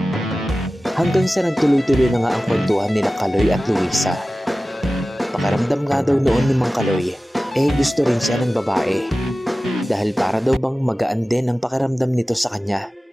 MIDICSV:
0, 0, Header, 1, 4, 480
1, 0, Start_track
1, 0, Key_signature, 3, "minor"
1, 0, Tempo, 362100
1, 655, Time_signature, 4, 2, 24, 8
1, 6893, Tempo, 355661
1, 14136, End_track
2, 0, Start_track
2, 0, Title_t, "Electric slide guitar"
2, 0, Program_c, 0, 29
2, 1133, Note_on_c, 0, 76, 101
2, 1369, Note_off_c, 0, 76, 0
2, 1394, Note_on_c, 0, 78, 81
2, 1619, Note_on_c, 0, 76, 82
2, 1620, Note_off_c, 0, 78, 0
2, 1842, Note_off_c, 0, 76, 0
2, 1858, Note_on_c, 0, 76, 95
2, 2093, Note_off_c, 0, 76, 0
2, 2101, Note_on_c, 0, 78, 80
2, 2335, Note_off_c, 0, 78, 0
2, 2362, Note_on_c, 0, 76, 88
2, 2580, Note_off_c, 0, 76, 0
2, 2596, Note_on_c, 0, 76, 85
2, 2823, Note_off_c, 0, 76, 0
2, 2839, Note_on_c, 0, 78, 86
2, 3065, Note_off_c, 0, 78, 0
2, 3065, Note_on_c, 0, 76, 82
2, 3298, Note_off_c, 0, 76, 0
2, 3317, Note_on_c, 0, 76, 97
2, 3544, Note_off_c, 0, 76, 0
2, 3579, Note_on_c, 0, 78, 88
2, 3796, Note_off_c, 0, 78, 0
2, 3824, Note_on_c, 0, 76, 94
2, 4038, Note_off_c, 0, 76, 0
2, 4042, Note_on_c, 0, 78, 93
2, 4499, Note_off_c, 0, 78, 0
2, 4750, Note_on_c, 0, 69, 85
2, 4763, Note_on_c, 0, 78, 89
2, 4986, Note_off_c, 0, 78, 0
2, 4987, Note_off_c, 0, 69, 0
2, 5002, Note_on_c, 0, 69, 84
2, 5008, Note_on_c, 0, 78, 92
2, 5211, Note_off_c, 0, 69, 0
2, 5217, Note_off_c, 0, 78, 0
2, 5227, Note_on_c, 0, 69, 78
2, 5233, Note_on_c, 0, 78, 91
2, 5448, Note_off_c, 0, 69, 0
2, 5455, Note_on_c, 0, 73, 83
2, 5457, Note_off_c, 0, 78, 0
2, 5462, Note_on_c, 0, 76, 92
2, 5654, Note_off_c, 0, 73, 0
2, 5669, Note_off_c, 0, 76, 0
2, 5670, Note_on_c, 0, 73, 79
2, 5685, Note_on_c, 0, 76, 89
2, 5907, Note_off_c, 0, 73, 0
2, 5918, Note_off_c, 0, 76, 0
2, 5927, Note_on_c, 0, 73, 81
2, 5936, Note_on_c, 0, 76, 88
2, 6156, Note_off_c, 0, 73, 0
2, 6167, Note_on_c, 0, 69, 79
2, 6168, Note_off_c, 0, 76, 0
2, 6183, Note_on_c, 0, 73, 90
2, 6390, Note_off_c, 0, 69, 0
2, 6406, Note_off_c, 0, 73, 0
2, 6406, Note_on_c, 0, 69, 77
2, 6422, Note_on_c, 0, 73, 88
2, 6633, Note_off_c, 0, 69, 0
2, 6643, Note_off_c, 0, 73, 0
2, 6659, Note_on_c, 0, 73, 87
2, 6661, Note_on_c, 0, 69, 75
2, 6879, Note_off_c, 0, 69, 0
2, 6888, Note_off_c, 0, 73, 0
2, 6898, Note_on_c, 0, 69, 101
2, 8302, Note_off_c, 0, 69, 0
2, 9803, Note_on_c, 0, 83, 103
2, 10012, Note_off_c, 0, 83, 0
2, 10017, Note_on_c, 0, 81, 90
2, 10247, Note_on_c, 0, 78, 87
2, 10255, Note_off_c, 0, 81, 0
2, 10476, Note_off_c, 0, 78, 0
2, 10481, Note_on_c, 0, 76, 90
2, 10715, Note_off_c, 0, 76, 0
2, 10721, Note_on_c, 0, 74, 82
2, 10935, Note_off_c, 0, 74, 0
2, 10940, Note_on_c, 0, 73, 94
2, 11195, Note_off_c, 0, 73, 0
2, 11202, Note_on_c, 0, 71, 88
2, 11430, Note_off_c, 0, 71, 0
2, 11435, Note_on_c, 0, 69, 99
2, 11682, Note_off_c, 0, 69, 0
2, 11683, Note_on_c, 0, 66, 96
2, 11918, Note_off_c, 0, 66, 0
2, 11924, Note_on_c, 0, 64, 102
2, 12165, Note_off_c, 0, 64, 0
2, 12176, Note_on_c, 0, 66, 104
2, 13107, Note_off_c, 0, 66, 0
2, 14136, End_track
3, 0, Start_track
3, 0, Title_t, "Distorted electric guitar"
3, 0, Program_c, 1, 30
3, 0, Note_on_c, 1, 42, 109
3, 161, Note_on_c, 1, 45, 99
3, 168, Note_off_c, 1, 42, 0
3, 632, Note_on_c, 1, 42, 91
3, 640, Note_off_c, 1, 45, 0
3, 645, Note_on_c, 1, 49, 93
3, 663, Note_on_c, 1, 54, 105
3, 837, Note_off_c, 1, 42, 0
3, 843, Note_off_c, 1, 49, 0
3, 852, Note_off_c, 1, 54, 0
3, 1365, Note_on_c, 1, 42, 83
3, 1384, Note_on_c, 1, 54, 89
3, 1386, Note_on_c, 1, 49, 94
3, 1565, Note_off_c, 1, 42, 0
3, 1574, Note_off_c, 1, 54, 0
3, 1575, Note_off_c, 1, 49, 0
3, 2551, Note_on_c, 1, 42, 88
3, 2560, Note_on_c, 1, 49, 97
3, 2574, Note_on_c, 1, 54, 109
3, 2760, Note_off_c, 1, 42, 0
3, 2764, Note_off_c, 1, 49, 0
3, 2771, Note_off_c, 1, 54, 0
3, 3281, Note_on_c, 1, 42, 95
3, 3290, Note_on_c, 1, 49, 88
3, 3307, Note_on_c, 1, 54, 90
3, 3485, Note_off_c, 1, 42, 0
3, 3490, Note_off_c, 1, 49, 0
3, 3498, Note_off_c, 1, 54, 0
3, 4485, Note_on_c, 1, 42, 89
3, 4505, Note_on_c, 1, 49, 94
3, 4508, Note_on_c, 1, 54, 109
3, 4687, Note_off_c, 1, 42, 0
3, 4697, Note_off_c, 1, 49, 0
3, 4698, Note_off_c, 1, 54, 0
3, 5211, Note_on_c, 1, 42, 95
3, 5224, Note_on_c, 1, 49, 97
3, 5235, Note_on_c, 1, 54, 98
3, 5409, Note_off_c, 1, 42, 0
3, 5415, Note_off_c, 1, 49, 0
3, 5420, Note_off_c, 1, 54, 0
3, 6411, Note_on_c, 1, 42, 92
3, 6424, Note_on_c, 1, 49, 101
3, 6425, Note_on_c, 1, 54, 95
3, 6604, Note_off_c, 1, 42, 0
3, 6611, Note_off_c, 1, 49, 0
3, 6611, Note_off_c, 1, 54, 0
3, 7138, Note_on_c, 1, 42, 94
3, 7143, Note_on_c, 1, 49, 96
3, 7158, Note_on_c, 1, 54, 97
3, 7330, Note_off_c, 1, 42, 0
3, 7333, Note_off_c, 1, 49, 0
3, 7340, Note_off_c, 1, 54, 0
3, 8334, Note_on_c, 1, 50, 95
3, 8339, Note_on_c, 1, 57, 105
3, 8345, Note_on_c, 1, 62, 97
3, 8531, Note_off_c, 1, 50, 0
3, 8533, Note_off_c, 1, 57, 0
3, 8537, Note_off_c, 1, 62, 0
3, 9048, Note_on_c, 1, 50, 86
3, 9052, Note_on_c, 1, 57, 95
3, 9069, Note_on_c, 1, 62, 100
3, 9249, Note_off_c, 1, 50, 0
3, 9251, Note_off_c, 1, 57, 0
3, 9260, Note_off_c, 1, 62, 0
3, 10243, Note_on_c, 1, 50, 97
3, 10260, Note_on_c, 1, 57, 100
3, 10271, Note_on_c, 1, 62, 108
3, 10447, Note_off_c, 1, 50, 0
3, 10455, Note_off_c, 1, 57, 0
3, 10461, Note_off_c, 1, 62, 0
3, 10982, Note_on_c, 1, 50, 97
3, 10988, Note_on_c, 1, 57, 104
3, 11004, Note_on_c, 1, 62, 109
3, 11175, Note_off_c, 1, 50, 0
3, 11179, Note_off_c, 1, 57, 0
3, 11187, Note_off_c, 1, 62, 0
3, 12183, Note_on_c, 1, 47, 95
3, 12185, Note_on_c, 1, 54, 99
3, 12204, Note_on_c, 1, 59, 106
3, 12374, Note_off_c, 1, 47, 0
3, 12375, Note_off_c, 1, 54, 0
3, 12385, Note_off_c, 1, 59, 0
3, 12895, Note_on_c, 1, 47, 102
3, 12910, Note_on_c, 1, 54, 106
3, 12922, Note_on_c, 1, 59, 116
3, 13089, Note_off_c, 1, 47, 0
3, 13096, Note_off_c, 1, 54, 0
3, 13102, Note_off_c, 1, 59, 0
3, 14085, Note_on_c, 1, 44, 99
3, 14091, Note_on_c, 1, 51, 108
3, 14136, Note_off_c, 1, 44, 0
3, 14136, Note_off_c, 1, 51, 0
3, 14136, End_track
4, 0, Start_track
4, 0, Title_t, "Drums"
4, 173, Note_on_c, 9, 45, 92
4, 305, Note_off_c, 9, 45, 0
4, 408, Note_on_c, 9, 43, 88
4, 541, Note_off_c, 9, 43, 0
4, 646, Note_on_c, 9, 46, 61
4, 648, Note_on_c, 9, 36, 111
4, 779, Note_off_c, 9, 46, 0
4, 781, Note_off_c, 9, 36, 0
4, 1127, Note_on_c, 9, 38, 104
4, 1128, Note_on_c, 9, 46, 57
4, 1259, Note_off_c, 9, 38, 0
4, 1261, Note_off_c, 9, 46, 0
4, 1611, Note_on_c, 9, 46, 55
4, 1743, Note_off_c, 9, 46, 0
4, 2080, Note_on_c, 9, 38, 117
4, 2081, Note_on_c, 9, 46, 53
4, 2212, Note_off_c, 9, 38, 0
4, 2214, Note_off_c, 9, 46, 0
4, 2318, Note_on_c, 9, 38, 29
4, 2451, Note_off_c, 9, 38, 0
4, 2563, Note_on_c, 9, 46, 59
4, 2566, Note_on_c, 9, 36, 114
4, 2695, Note_off_c, 9, 46, 0
4, 2698, Note_off_c, 9, 36, 0
4, 3045, Note_on_c, 9, 38, 108
4, 3046, Note_on_c, 9, 46, 55
4, 3177, Note_off_c, 9, 38, 0
4, 3179, Note_off_c, 9, 46, 0
4, 3532, Note_on_c, 9, 46, 60
4, 3664, Note_off_c, 9, 46, 0
4, 4012, Note_on_c, 9, 38, 112
4, 4013, Note_on_c, 9, 46, 60
4, 4144, Note_off_c, 9, 38, 0
4, 4146, Note_off_c, 9, 46, 0
4, 4498, Note_on_c, 9, 36, 114
4, 4502, Note_on_c, 9, 46, 62
4, 4631, Note_off_c, 9, 36, 0
4, 4635, Note_off_c, 9, 46, 0
4, 4973, Note_on_c, 9, 38, 107
4, 4975, Note_on_c, 9, 46, 58
4, 5106, Note_off_c, 9, 38, 0
4, 5107, Note_off_c, 9, 46, 0
4, 5447, Note_on_c, 9, 46, 60
4, 5580, Note_off_c, 9, 46, 0
4, 5925, Note_on_c, 9, 38, 116
4, 5926, Note_on_c, 9, 46, 62
4, 6057, Note_off_c, 9, 38, 0
4, 6058, Note_off_c, 9, 46, 0
4, 6167, Note_on_c, 9, 38, 31
4, 6300, Note_off_c, 9, 38, 0
4, 6405, Note_on_c, 9, 46, 57
4, 6408, Note_on_c, 9, 36, 112
4, 6538, Note_off_c, 9, 46, 0
4, 6540, Note_off_c, 9, 36, 0
4, 6888, Note_on_c, 9, 38, 110
4, 6889, Note_on_c, 9, 46, 55
4, 7023, Note_off_c, 9, 38, 0
4, 7024, Note_off_c, 9, 46, 0
4, 7257, Note_on_c, 9, 38, 35
4, 7371, Note_off_c, 9, 38, 0
4, 7371, Note_on_c, 9, 38, 61
4, 7506, Note_off_c, 9, 38, 0
4, 7854, Note_on_c, 9, 45, 91
4, 7989, Note_off_c, 9, 45, 0
4, 8101, Note_on_c, 9, 43, 84
4, 8236, Note_off_c, 9, 43, 0
4, 8341, Note_on_c, 9, 49, 99
4, 8342, Note_on_c, 9, 36, 110
4, 8476, Note_off_c, 9, 49, 0
4, 8477, Note_off_c, 9, 36, 0
4, 8833, Note_on_c, 9, 38, 106
4, 8834, Note_on_c, 9, 46, 57
4, 8968, Note_off_c, 9, 38, 0
4, 8969, Note_off_c, 9, 46, 0
4, 9320, Note_on_c, 9, 46, 62
4, 9455, Note_off_c, 9, 46, 0
4, 9792, Note_on_c, 9, 38, 111
4, 9794, Note_on_c, 9, 46, 59
4, 9927, Note_off_c, 9, 38, 0
4, 9929, Note_off_c, 9, 46, 0
4, 10265, Note_on_c, 9, 36, 115
4, 10267, Note_on_c, 9, 46, 59
4, 10400, Note_off_c, 9, 36, 0
4, 10402, Note_off_c, 9, 46, 0
4, 10747, Note_on_c, 9, 38, 104
4, 10748, Note_on_c, 9, 46, 56
4, 10882, Note_off_c, 9, 38, 0
4, 10883, Note_off_c, 9, 46, 0
4, 11113, Note_on_c, 9, 38, 35
4, 11220, Note_on_c, 9, 46, 58
4, 11247, Note_off_c, 9, 38, 0
4, 11355, Note_off_c, 9, 46, 0
4, 11698, Note_on_c, 9, 38, 120
4, 11699, Note_on_c, 9, 46, 63
4, 11833, Note_off_c, 9, 38, 0
4, 11834, Note_off_c, 9, 46, 0
4, 12169, Note_on_c, 9, 46, 60
4, 12174, Note_on_c, 9, 36, 109
4, 12304, Note_off_c, 9, 46, 0
4, 12309, Note_off_c, 9, 36, 0
4, 12648, Note_on_c, 9, 38, 107
4, 12649, Note_on_c, 9, 46, 60
4, 12783, Note_off_c, 9, 38, 0
4, 12784, Note_off_c, 9, 46, 0
4, 13130, Note_on_c, 9, 46, 64
4, 13265, Note_off_c, 9, 46, 0
4, 13601, Note_on_c, 9, 38, 120
4, 13603, Note_on_c, 9, 46, 67
4, 13736, Note_off_c, 9, 38, 0
4, 13737, Note_off_c, 9, 46, 0
4, 13840, Note_on_c, 9, 38, 32
4, 13975, Note_off_c, 9, 38, 0
4, 14081, Note_on_c, 9, 46, 62
4, 14085, Note_on_c, 9, 36, 118
4, 14136, Note_off_c, 9, 36, 0
4, 14136, Note_off_c, 9, 46, 0
4, 14136, End_track
0, 0, End_of_file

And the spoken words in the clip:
Hanggang sa nagtuloy-tuloy na nga ang kwentuhan nila Kaloy at Luisa. Pakaramdam nga daw noon ni Mang Kaloy, eh gusto rin siya ng babae. Dahil para daw bang magaan din ang pakiramdam nito sa kanya